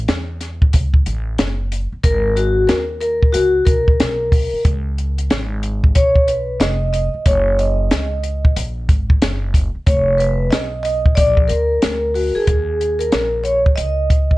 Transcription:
0.08 upright bass E2, snare, closed hi-hat
0.41 snare, closed hi-hat
0.62 kick
0.73 upright bass C#2, kick, closed hi-hat
0.94 kick
1.06 upright bass A1, closed hi-hat
1.38 upright bass F#1, snare, closed hi-hat
1.72 closed hi-hat
1.92 muted upright bass stroke
2.03 upright bass G#1, vibraphone A#4, kick, closed hi-hat
2.36 vibraphone F#4, closed hi-hat
2.67 vibraphone A#4, snare, closed hi-hat
3.01 vibraphone A#4, closed hi-hat
3.23 kick
3.33 upright bass C#2, vibraphone F#4, closed hi-hat
3.65 upright bass B1, vibraphone A#4, kick, closed hi-hat
3.88 kick
4.00 upright bass B1, snare, closed hi-hat
4.32 kick, open hi-hat
4.53 muted upright bass stroke
4.65 upright bass C#2, kick, closed hi-hat
4.98 closed hi-hat
5.18 closed hi-hat
5.30 upright bass G#1, snare, closed hi-hat
5.63 closed hi-hat
5.84 kick
5.95 upright bass B1, vibraphone C#5, kick, closed hi-hat
6.16 kick
6.28 vibraphone B4, closed hi-hat
6.60 upright bass F1, vibraphone D#5, snare, closed hi-hat
6.93 vibraphone D#5, closed hi-hat
7.14 muted upright bass stroke
7.26 upright bass F#1, vibraphone C#5, kick, closed hi-hat
7.59 vibraphone D#5, closed hi-hat
7.91 snare, closed hi-hat
8.23 closed hi-hat
8.45 kick
8.56 upright bass A#1, closed hi-hat
8.89 upright bass G#1, kick, closed hi-hat
9.10 kick
9.22 upright bass F#1, snare, closed hi-hat
9.54 kick, closed hi-hat
9.75 muted upright bass stroke
9.87 upright bass F1, vibraphone C#5, kick, closed hi-hat
10.18 vibraphone B4, closed hi-hat
10.51 vibraphone D#5, snare, closed hi-hat
10.83 vibraphone D#5, closed hi-hat
11.06 kick
11.15 upright bass A#1, vibraphone D5, kick, closed hi-hat
11.37 kick
11.48 upright bass D2, vibraphone A#4, closed hi-hat
11.82 upright bass D2, snare, closed hi-hat
12.14 vibraphone F#4, open hi-hat
12.35 vibraphone G#4, muted upright bass stroke
12.47 upright bass D#2, kick, closed hi-hat
12.81 closed hi-hat
12.99 vibraphone A#4, closed hi-hat
13.12 upright bass A#1, snare, closed hi-hat
13.44 vibraphone C#5, closed hi-hat
13.66 kick
13.76 upright bass C#2, vibraphone D#5, closed hi-hat
14.10 kick, closed hi-hat
14.31 kick

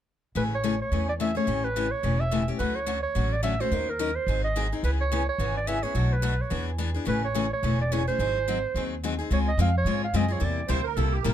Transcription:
0.35 upright bass A1, steel-string acoustic guitar C#3 E3 A3 C#4 G#4, clarinet B4
0.55 clarinet C#5
0.63 steel-string acoustic guitar C#3 E3 A3 C#4 G#4
0.82 clarinet C#5
0.91 upright bass E2, steel-string acoustic guitar C#3 E3 A3 C#4 G#4
1.09 clarinet D5
1.20 steel-string acoustic guitar C#3 E3 A3 C#4 G#4, clarinet E5
1.35 steel-string acoustic guitar A3 C#4 G#4, clarinet C#5
1.47 upright bass A1, steel-string acoustic guitar C#3 E3 A3 C#4 G4
1.64 clarinet B4
1.76 steel-string acoustic guitar C#3 E3 A3 C#4 G4
1.91 clarinet C#5
2.03 upright bass E1, steel-string acoustic guitar C#3 E3 A3 C#4 G4
2.20 clarinet E5
2.31 steel-string acoustic guitar C#3 E3 A3 C#4 G4
2.48 steel-string acoustic guitar A3 C#4 G4
2.59 upright bass D2, steel-string acoustic guitar D3 F#3 A3 C#4 F#4, clarinet B4
2.75 clarinet C#5
2.86 steel-string acoustic guitar D3 F#3 A3 C#4 F#4
3.03 clarinet C#5
3.15 upright bass A1, steel-string acoustic guitar D3 F#3 A3 C#4 F#4
3.32 clarinet D5
3.43 steel-string acoustic guitar D3 F#3 A3 C#4 F#4, clarinet E5
3.60 steel-string acoustic guitar A3 C#4 F#4, clarinet C5
3.71 upright bass D#2, steel-string acoustic guitar D#3 F#3 C#4 D#4 A#4
3.90 clarinet A#4
3.99 steel-string acoustic guitar D#3 F#3 C#4 D#4 A#4
4.16 clarinet C5
4.27 upright bass G#1, steel-string acoustic guitar D#3 F#3 C4 D#4 G#4
4.44 clarinet D#5
4.56 steel-string acoustic guitar D#3 F#3 C4 D#4 G#4
4.72 steel-string acoustic guitar C4 D#4 G#4
4.83 upright bass C#2, steel-string acoustic guitar C#3 E3 B3 C#4 G#4, clarinet B4
5.01 clarinet C#5
5.12 steel-string acoustic guitar C#3 E3 B3 C#4 G#4
5.29 clarinet C#5
5.38 upright bass G#1, steel-string acoustic guitar C#3 E3 B3 C#4 G#4
5.57 clarinet D5
5.67 steel-string acoustic guitar C#3 E3 B3 C#4 G#4, clarinet E5
5.83 steel-string acoustic guitar B3 C#4 G#4, clarinet C#5
5.94 upright bass B1, steel-string acoustic guitar B2 F#3 A3 D4 F#4
6.13 clarinet B4
6.22 steel-string acoustic guitar B2 F#3 A3 D4 F#4
6.41 clarinet C#5
6.50 upright bass E2, steel-string acoustic guitar E3 B3 D4 G#4
6.78 steel-string acoustic guitar E3 B3 D4 G#4
6.94 steel-string acoustic guitar B3 D4 G#4
7.05 upright bass A1, steel-string acoustic guitar C#3 E3 A3 C#4 G#4, clarinet B4
7.25 clarinet C#5
7.35 steel-string acoustic guitar C#3 E3 A3 C#4 G#4
7.53 clarinet C#5
7.63 upright bass E1, steel-string acoustic guitar C#3 E3 A3 C#4 G#4
7.82 clarinet D5
7.92 steel-string acoustic guitar C#3 E3 A3 C#4 G#4, clarinet C#5
8.07 steel-string acoustic guitar A3 C#4 G#4, clarinet C5
8.19 upright bass G#1, steel-string acoustic guitar D#3 F#3 C4 D#4 G#4
8.48 steel-string acoustic guitar D#3 F#3 C4 D#4 G#4
8.74 upright bass D#2, steel-string acoustic guitar D#3 F#3 C4 D#4 G#4
9.04 steel-string acoustic guitar D#3 F#3 C4 D#4 G#4
9.19 steel-string acoustic guitar C4 D#4 G#4
9.30 upright bass C#2, steel-string acoustic guitar C#3 G#3 C4 F4 G#4, clarinet C#5
9.48 clarinet D#5
9.57 upright bass F2, steel-string acoustic guitar C#3 G#3 C4 F4 G#4, clarinet F5
9.78 clarinet C#5
9.85 upright bass G#2, steel-string acoustic guitar C#3 G#3 C4 F4 G#4
10.04 clarinet F5
10.13 upright bass F#2, steel-string acoustic guitar C#3 G#3 C4 F4 G#4, clarinet D#5
10.28 steel-string acoustic guitar C4 F4 G#4, clarinet C#5
10.40 upright bass E2, steel-string acoustic guitar C3 G3 A#3 E4 G4
10.44 clarinet D5
10.68 upright bass D2, steel-string acoustic guitar C3 G3 A#3 E4 G4, accordion C5
10.84 accordion A#4
10.95 upright bass C2, steel-string acoustic guitar C3 G3 A#3 E4 G4, accordion A4
11.12 accordion G4
11.23 upright bass A1, steel-string acoustic guitar C3 G3 A#3 E4 G4, accordion A#4

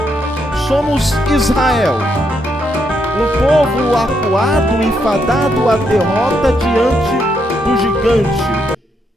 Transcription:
Already playing: upright bass D2, upright piano A3 A4 A5
0.06 cor anglais D4, high conga, high timbale, long guiro, claves
0.22 upright piano D4 D5 D6, cor anglais D4, high conga, high timbale
0.37 cor anglais D4, high conga, high timbale, low timbale, short guiro, claves
0.52 upright bass A1, upright piano F#4 F#5 F#6, high conga, short guiro
0.66 high conga, high timbale, long guiro
0.81 upright bass A1, upright piano A3 A4 A5, high conga
0.96 upright bass G1, high conga, high timbale, low timbale, short guiro, claves
1.11 cor anglais D#4, upright piano G4 G5 G6, high conga, high timbale, short guiro
1.26 upright piano G3 G4 G5, cor anglais G4, high bongo, high conga, long guiro
1.40 upright piano D4 D5 D6, cor anglais G4, high conga, high timbale, claves
1.55 cor anglais A4, high bongo, high conga, high timbale, low timbale, short guiro
1.70 upright bass G2, upright piano A#3 A#4 A#5, cor anglais G4, high conga, short guiro
1.85 cor anglais G4, high bongo, high conga, high timbale, long guiro
2.00 upright piano G3 G4 G5, cor anglais D#4, high bongo, high conga, high timbale, claves
2.15 upright bass D#2, cor anglais D4, high bongo, low bongo, high conga, low timbale, short guiro
2.30 upright piano A#3 A#4 A#5, cor anglais C4, high bongo, high conga, high timbale, short guiro
2.44 cor anglais D4, high bongo, high conga, high timbale, long guiro, claves
2.59 cor anglais C4, upright piano D#4 D#5 D#6, high conga, high timbale
2.74 cor anglais D4, high bongo, high conga, high timbale, low timbale, short guiro, claves
2.89 upright bass A#1, cor anglais D#4, upright piano G4 G5 G6, high conga, short guiro
3.04 high bongo, high conga, high timbale, long guiro
3.19 upright bass A#1, upright piano A#3 A#4 A#5, high bongo, high conga
3.34 upright bass C2, high bongo, low bongo, high conga, high timbale, low timbale, short guiro, claves
3.48 cor anglais D4, upright piano G4 G5 G6, high bongo, high conga, high timbale, short guiro
3.63 upright piano G3 G4 G5, cor anglais C4, high bongo, high conga, long guiro
3.78 upright piano D4 D5 D6, cor anglais G4, high conga, high timbale, claves
3.93 high bongo, high conga, high timbale, low timbale, short guiro
4.08 upright bass G2, upright piano C4 C5 C6, cor anglais F#4, high conga, short guiro
4.23 high bongo, high conga, high timbale, long guiro
4.38 upright piano G3 G4 G5, cor anglais G4, high bongo, high conga, high timbale, claves
4.52 upright bass D2, cor anglais E4, high bongo, low bongo, high conga, low timbale, short guiro
4.67 upright piano A3 A4 A5, high bongo, high timbale, short guiro
4.82 cor anglais F#4, high bongo, high conga, high timbale, long guiro, claves
4.92 high timbale
4.97 upright piano D4 D5 D6, cor anglais G4, high conga
5.02 high timbale
5.12 cor anglais F#4, high bongo, high conga, low timbale, short guiro, claves
5.22 high bongo
5.27 upright bass A1, upright piano F#4 F#5 F#6, high conga, short guiro
5.31 high bongo, low timbale
5.41 low bongo, low timbale, long guiro
5.47 high conga
5.51 low bongo, low timbale
5.56 upright piano A3 A4 A5, high conga
5.71 upright bass G1, low bongo, low timbale, short guiro, claves
5.81 low bongo, low timbale
5.86 upright piano G4 G5 G6, low conga, short guiro
5.91 low bongo, low timbale
5.96 low conga
6.01 upright piano G3 G4 G5, cor anglais D4, high bongo, high conga, long guiro
6.16 high conga, high timbale, claves
6.31 upright piano A#3 A#4 D5, high bongo, high conga, high timbale, low timbale, short guiro
6.46 upright bass D2, cor anglais D4, high conga, short guiro
6.60 upright piano G3 G4 G5, cor anglais F4, high bongo, high conga, high timbale, long guiro
6.75 upright piano A#3 A#4 D5, high bongo, high conga, high timbale, claves
6.90 upright bass D#2, cor anglais F4, high bongo, low bongo, high conga, low timbale, short guiro
7.05 upright piano G3 G4 G5, high bongo, high conga, high timbale, short guiro
7.20 cor anglais A4, high bongo, high conga, high timbale, long guiro, claves
7.35 upright piano A#3 A#4 C5, cor anglais G4, high conga, high timbale
7.50 high bongo, high conga, high timbale, low timbale, short guiro, claves
7.65 upright bass A#1, upright piano G3 G4 G5, high conga, short guiro
7.79 high bongo, high conga, high timbale, long guiro
7.94 upright bass A#1, upright piano A#3 A#4 C5, high bongo, high conga
8.09 upright bass C2, high bongo, low bongo, high conga, high timbale, low timbale, short guiro, claves
8.24 upright piano G3 G4 G5, high bongo, high conga, high timbale, short guiro
8.39 upright piano G3 G4 G5, cor anglais D#4, high bongo, high conga, long guiro
8.54 high conga, high timbale, claves
8.69 upright piano A#3 A#4 C5, high bongo, high conga, high timbale, low timbale, short guiro

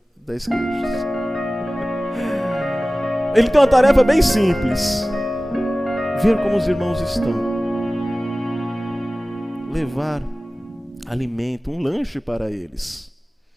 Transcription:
0.47 string section A#2 F3 C#4, tine electric piano A#3 C#4, harp F5
0.53 tine electric piano F4
0.83 harp D#5
0.93 harp C#5
1.14 harp F5
1.35 harp D#5
1.67 harp C#5
1.76 harp D#5
2.19 harp C#5
2.51 harp F5
2.61 harp D#5
2.82 harp C#5
3.02 harp D#5
3.45 harp C#5
3.66 harp A#4
3.83 string section F2 C3 G#3, tine electric piano G#3 C4, harp F5
3.89 tine electric piano F4
4.18 harp C#5
4.29 harp C5
4.50 harp F5
4.70 harp D#5
5.02 harp C#5
5.12 harp D#5
5.51 string section F#2 C#3 A#3, tine electric piano A#3 C#4, harp C#5
5.57 tine electric piano F#4
5.86 harp F5
5.97 harp D#5
6.18 harp C#5
6.38 harp D#5
6.80 harp C#5
7.16 tine electric piano A#3
7.22 string section A#2 F3 C#4, tine electric piano C#4, harp C#5
7.28 tine electric piano F4

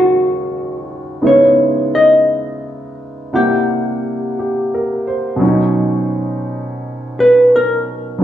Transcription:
Already playing: grand piano D#2 C#3 D#3 F#3 G#3 C#4 D#4 F#4 F5, hollow-body jazz guitar F#4
0.80 hollow-body jazz guitar F4
1.22 grand piano C#3 G#3 B3 D#4 E4
1.27 hollow-body jazz guitar C#5
1.95 hollow-body jazz guitar D#5
3.33 grand piano C3 G3 A#3 E4 F#5, hollow-body jazz guitar G4
4.39 grand piano G4
4.74 grand piano A#4
5.07 grand piano C5
5.36 grand piano B2 F#3
5.40 grand piano C#4 D#4
7.20 hollow-body jazz guitar B4
7.56 hollow-body jazz guitar A#4
8.18 grand piano F#3 B3

